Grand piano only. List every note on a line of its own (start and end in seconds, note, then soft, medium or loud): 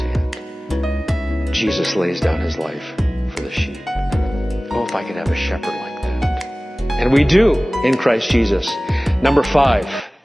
0.00 0.66 B5 loud
0.83 1.09 D#5 medium
1.08 1.69 E5 medium
1.67 2.24 C#5 medium
2.23 3.32 E5 medium
3.87 4.73 F#5 loud
4.71 5.67 A#5 medium
5.63 6.24 G#5 loud
6.22 6.74 F#5 loud
6.90 7.77 G#5 loud
7.73 8.70 B5 loud
8.67 9.28 A#5 loud
9.26 9.78 A5 loud
9.94 10.00 D#5 medium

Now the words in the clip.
hand. Jesus lays down his life for the sheep. Oh, if I could have a shepherd like that. And we do in Christ Jesus. Number five.